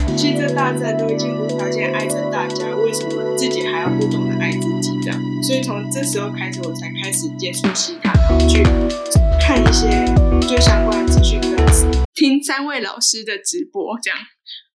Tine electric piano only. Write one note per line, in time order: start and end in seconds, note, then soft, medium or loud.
0.07 3.83 D3 medium
0.07 3.84 A3 medium
0.07 3.84 B3 medium
0.07 3.84 E4 medium
0.07 3.84 F#4 medium
3.85 7.64 C3 medium
3.85 7.64 G3 medium
3.85 7.64 B3 medium
3.85 7.64 D4 medium
3.85 7.65 E4 medium
8.30 8.63 B3 loud
8.30 8.63 E4 medium
8.30 8.63 F#4 loud
8.65 8.86 B3 medium
8.65 8.86 E4 medium
8.65 8.86 F#4 medium
9.55 10.28 B3 medium
9.55 10.28 E4 medium
9.55 10.28 F#4 loud
10.31 10.41 B3 medium
10.31 10.41 E4 medium
10.31 10.41 F#4 loud
10.66 11.40 B3 medium
10.66 11.40 E4 medium
10.66 11.41 F#4 medium
11.42 11.54 B3 medium
11.42 11.54 E4 medium
11.42 11.54 F#4 medium
11.57 11.91 B3 loud
11.57 11.92 E4 loud
11.57 11.92 A4 loud